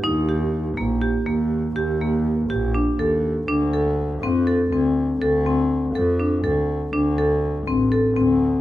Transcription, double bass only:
\new Staff \with { instrumentName = "Double bass" } { \clef bass \time 7/8 \key ees \lydian \tempo 4 = 122 ees,4. bes,,4 ees,4 | ees,4. bes,,4 ees,4 | d,4. f,4 d,4 | d,4. f,4 d,4 |
d,4. a,,4 d,4 | }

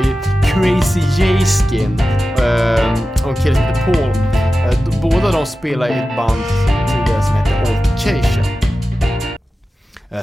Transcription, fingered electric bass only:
\new Staff \with { instrumentName = "Fingered electric bass" } { \clef bass \time 4/4 \key g \dorian \tempo 4 = 77 r16 g,,16 bes,,8 g,,8 g,,8 bes,,8 g,,16 r16 bes,,8. r16 | r16 f,,16 a,,8 g,,8 f,,8 a,,16 g,,16 a,,16 r4 r16 | r16 g,,16 bes,,8 g,,8 g,,8 bes,,8 g,,16 r16 bes,,8. r16 | }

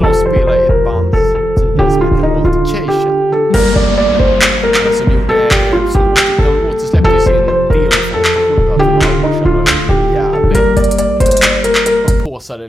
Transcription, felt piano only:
\new Staff \with { instrumentName = "Felt piano" } { \time 4/4 \key g \minor \tempo 4 = 137 a'8 c''8 c''8 bes'4 a'8 a'4 | g'8 f'8 ees'8 f'4 g'4 a'8 | bes'8 d''8 d''8 c''4 bes'8 bes'4 | a'8 g'8 f'8 g'4 a'4. |
a'8 c''8 c''8 bes'4 a'8 a'4 | g'8 f'8 ees'8 f'4 g'4 a'8 | bes'8 d''8 d''8 c''4 bes'8 bes'4 | }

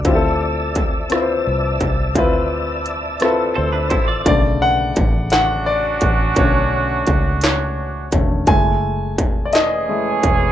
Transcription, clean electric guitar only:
\new Staff \with { instrumentName = "Clean electric guitar" } { \time 6/8 \key d \major \tempo 4. = 57 r2. | r2 <c' a'>16 <d' b'>16 <e' c''>16 <f' d''>16~ | <f' d''>16 r2 r8. | r2. |
r2. | }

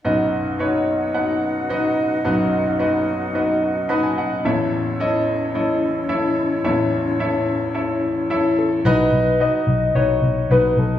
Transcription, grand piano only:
<<
  \new Staff \with { instrumentName = "Grand piano" } { \time 4/4 \key b \mixolydian \tempo 4 = 109 << { r1 | r2. b''16 gis''16 fis''8 | r1 | r1 |
r1 | } \\ { <dis' fis' b' dis''>8. r16 <dis' fis' b' cis''>8. r16 <dis' fis' b' fis''>8. r16 <dis' fis' b' dis''>8. r16 | <dis' fis' b' dis''>8. r16 <dis' fis' b' dis''>8. r16 <dis' fis' b' dis''>8. r16 <dis' fis' b' dis''>8. r16 | <e' a' cis'' e''>8. r16 <e' a' cis'' dis''>8. r16 <e' a' cis'' dis''>8. r16 <e' a' cis'' e''>8. r16 | <e' a' cis'' e''>8. r16 <e' a' cis'' e''>8. r16 <e' a' cis'' e''>8. r16 <e' a' cis'' e''>8. r16 |
<dis' fis' b' dis''>8. r16 <dis' fis' b' dis''>8. r16 <dis' fis' b' dis''>8. r16 <dis' fis' b' dis''>8. r16 | } >> }
  \new Staff \with { instrumentName = "Grand piano" } { \clef bass \time 4/4 \key b \mixolydian <b,, fis,>1 | <b,, fis,>1 | <a,, e,>1 | <a,, e,>1 |
r1 | }
>>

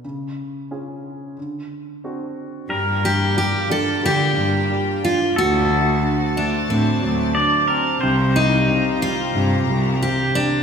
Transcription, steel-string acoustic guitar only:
\new Staff \with { instrumentName = "Steel-string acoustic guitar" } { \time 4/4 \key d \lydian \tempo 4 = 90 r1 | \key g \minor r8 g'8 g'8 a'8 g'4. f'8 | fis'4. d'8 c'4 r4 | r8 ees'4 f'4. g'8 d'8 | }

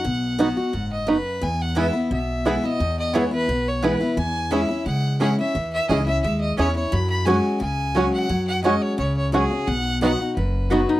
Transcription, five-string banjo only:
\new Staff \with { instrumentName = "Five-string banjo" } { \time 4/4 \key b \major \tempo 4 = 174 r4 <b dis' fis'>8 r4. <b dis' fis'>8 r8 | r4 <b e' gis'>8 r4. <b e' gis'>8 r8 | r4 <b e' gis'>8 r4. <b e' gis'>8 r8 | r4 <cis' e' gis'>8 r4. <cis' e' gis'>8 r8 |
r4 <cis' e' gis'>8 r4. <cis' e' gis'>8 r8 | r4 <cis' fis'>8 r4. <cis' fis'>8 r8 | r4 <cis' fis'>8 r4. <cis' fis'>8 r8 | r4 <b dis' fis'>8 r4. <b dis' fis'>8 r8 | }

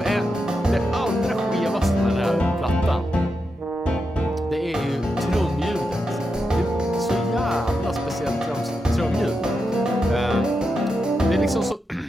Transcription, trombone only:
\new Staff \with { instrumentName = "Trombone" } { \time 4/4 \key bes \minor \tempo 4 = 102 aes4 bes4 a4 g4 | f4 ees8 r8 ees4 ees4 | r2 r16 c16 f16 aes16 bes4~ | bes2 r4. aes16 ges16 |
g16 a16 bes16 ces'16 bes16 ces'16 c'16 d'16 e'16 g16 bes16 d'16 e'16 d'16 c'16 ces'16 | }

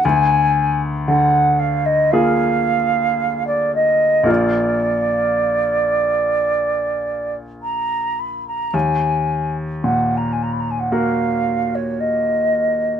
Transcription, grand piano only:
\new Staff \with { instrumentName = "Grand piano" } { \time 4/4 \key bes \phrygian \tempo 4 = 55 d,4 d4 <bes f' aes'>2 | <bes,, bes f' bes'>1 | ees,4 bes,4 <bes ges' bes'>2 | }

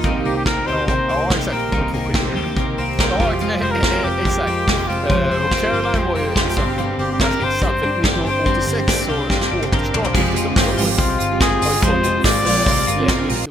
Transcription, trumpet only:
\new Staff \with { instrumentName = "Trumpet" } { \time 4/4 \key f \dorian \tempo 4 = 143 r8 g'16 g'16 bes'8 c''8 c''4 r8 bes'8~ | bes'8 r2. r8 | r8 c''16 bes'8. g'2 f'8 | c''2.~ c''8 r8 |
r8 g'16 g'16 bes'8 c''8 c''4 r8 c''8~ | c''8 r2. r8 | r2 f'4 aes'4 | c''4 d''2~ d''8 r8 | }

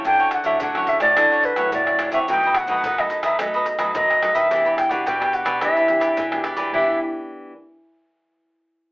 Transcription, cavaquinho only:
\new Staff \with { instrumentName = "Cavaquinho" } { \time 4/4 \key e \minor \tempo 4 = 108 <d' a' cis'' fis''>16 <a' cis'' fis''>16 r16 <a' cis'' fis''>16 <d' a' cis'' fis''>16 <a' cis'' fis''>8 <a' cis'' fis''>16 <d' a' cis'' fis''>16 <a' cis'' fis''>16 r16 <a' cis'' fis''>8. <d' a' cis'' fis''>16 <a' cis'' fis''>16 | <dis' a' b' dis''>16 <a' b' dis''>16 r16 <a' b' dis''>16 <dis' a' b' dis''>16 <a' b' dis''>8 <a' b' dis''>16 <dis' a' b' dis''>16 <a' b' dis''>16 r16 <a' b' dis''>8. <dis' a' b' dis''>16 <a' b' dis''>16 | <e' g' b' d''>16 <g' b' d''>16 r16 <g' b' d''>16 <e' g' b' d''>16 <g' b' d''>8 <g' b' d''>16 <e' g' b' d''>16 <g' b' d''>16 r16 <g' b' d''>8. <e' g' b' d''>16 <g' b' d''>16 | <e' g' b' d''>8 r2. r8 | }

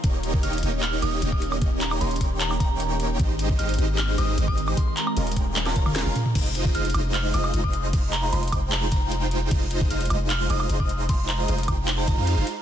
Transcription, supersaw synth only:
\new Staff \with { instrumentName = "Supersaw synth" } { \time 4/4 \key f \minor \tempo 4 = 152 <bes ees' g' des'' ees''>4 <bes ees' g' des'' ees''>16 r16 <bes ees' g' des'' ees''>4 <bes ees' g' des'' ees''>8 <bes ees' g' des'' ees''>4~ | <bes ees' g' des'' ees''>4 <bes ees' g' des'' ees''>16 r16 <bes ees' g' des'' g''>2~ <bes ees' g' des'' g''>8 | <aes ees' g' c'' ees''>4 <aes ees' g' c'' ees''>16 r16 <aes ees' g' c'' ees''>4 <aes ees' g' c'' ees''>8 <aes ees' g' c'' ees''>4 | r4 <aes des' f' bes' ees''>16 r16 <aes des' f' bes' g''>4 <aes des' f' bes' des''>16 <aes des' f' bes' f''>8 <aes des' f' bes' f''>16 r8 |
<aes ees' f' c'' ees''>4 <aes ees' f' c'' ees''>16 r16 <aes ees' f' c'' ees''>4 <aes ees' f' c'' ees''>8 <aes ees' f' c'' ees''>4~ | <aes ees' f' c'' ees''>4 <aes ees' f' c'' ees''>16 r16 <aes ees' f' c'' g''>2~ <aes ees' f' c'' g''>8 | <aes ees' f' c'' ees''>4 <aes ees' f' c'' ees''>16 r16 <aes ees' f' c'' ees''>4 <aes ees' f' c'' ees''>8 <aes ees' f' c'' ees''>4~ | <aes ees' f' c'' ees''>4 <aes ees' f' c'' ees''>16 r16 <aes ees' f' c'' g''>4 <aes ees' f' c'' ees''>16 <aes ees' f' c'' f''>8 <aes ees' f' c'' f''>16 r8 | }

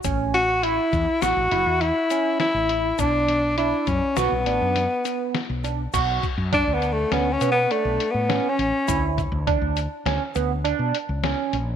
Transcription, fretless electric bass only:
\new Staff \with { instrumentName = "Fretless electric bass" } { \clef bass \time 5/4 \key b \minor \tempo 4 = 102 a,,4. e,16 r16 a,,16 a,,16 fis,,16 e,8 r4 a,,8. | b,,4. fis,16 r16 b,,16 b,,16 a,,16 fis,8 r4 b,,8. | b,,8 r16 fis,8 d,8. d,8 b,8 r16 b,,16 r16 a,8 r16 a,,16 r16 | d,8. d,8 d,8 r16 d,16 r16 d,8. b,16 r16 cis,8 r16 ais,,8 | }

